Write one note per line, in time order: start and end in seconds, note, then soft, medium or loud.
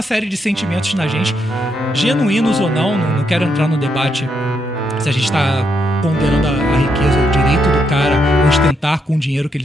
0.52 0.82 G2 medium
0.99 1.29 A2 medium
1.48 1.69 B2 medium
1.71 1.91 C3 medium
1.93 2.23 D3 medium
2.40 2.61 C3 medium
2.63 2.84 B2 medium
2.88 3.17 A2 medium
3.34 3.63 D3 medium
3.80 4.09 C3 medium
4.25 4.55 B2 medium
4.73 5.02 A2 medium
5.21 6.00 G2 medium
6.12 6.41 A1 medium
6.12 6.41 A2 medium
6.12 6.41 D4 medium
6.58 6.78 B1 medium
6.58 6.78 B2 medium
6.58 6.87 E4 medium
6.81 7.81 C#2 medium
6.81 7.81 C#3 medium
7.05 7.25 F#4 medium
7.28 7.48 G4 medium
7.52 7.81 A4 medium
7.98 8.71 D2 medium
7.98 8.71 D3 medium
7.98 8.18 G4 medium
8.22 8.41 F#4 medium
8.45 8.71 E4 medium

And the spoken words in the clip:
série de sentimentos na gente, genuínos ou não. Não, não quero entrar no debate se a gente tá condenando a, a riqueza ou o direito do cara ostentar com o dinheiro que ele